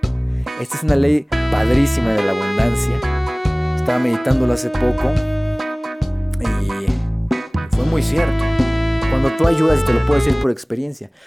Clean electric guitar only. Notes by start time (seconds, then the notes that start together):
0.46 B3 D#4 F#4 B4
0.71 B3 D#4 F#4 B4
1.32 B3 E4 G#4 B4
1.56 B3 E4 G#4 B4
2.17 B3 E4 G#4 B4
2.41 B3 E4 G#4 B4
3.02 B3 E4 G#4 B4
3.27 B3 E4 G#4 B4
3.88 B3 E4 G#4 B4
4.13 B3 E4 G#4 B4
4.74 B3 D#4 F#4 B4
4.98 B3 D#4 F#4 B4
5.59 B3 D#4 F#4 B4
5.84 B3 D#4 F#4 B4
6.44 B3 D#4 F#4 B4
6.69 B3 D#4 F#4 B4
7.31 B3 D#4 F#4 B4
7.56 B3 D#4 F#4 B4
8.17 A3 E4 F#4 C#5
8.41 A3 E4 F#4 C#5
9.02 A3 E4 F#4 C#5
9.25 A3 E4 F#4 C#5
9.86 A3 E4 F#4 C#5
10.11 A3 E4 F#4 C#5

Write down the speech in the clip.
Esta es una ley padrísima de la abundancia. Estaba meditándolo hace poco y, y fue muy cierto. Cuando tú ayudas, y te lo puedo decir por experiencia,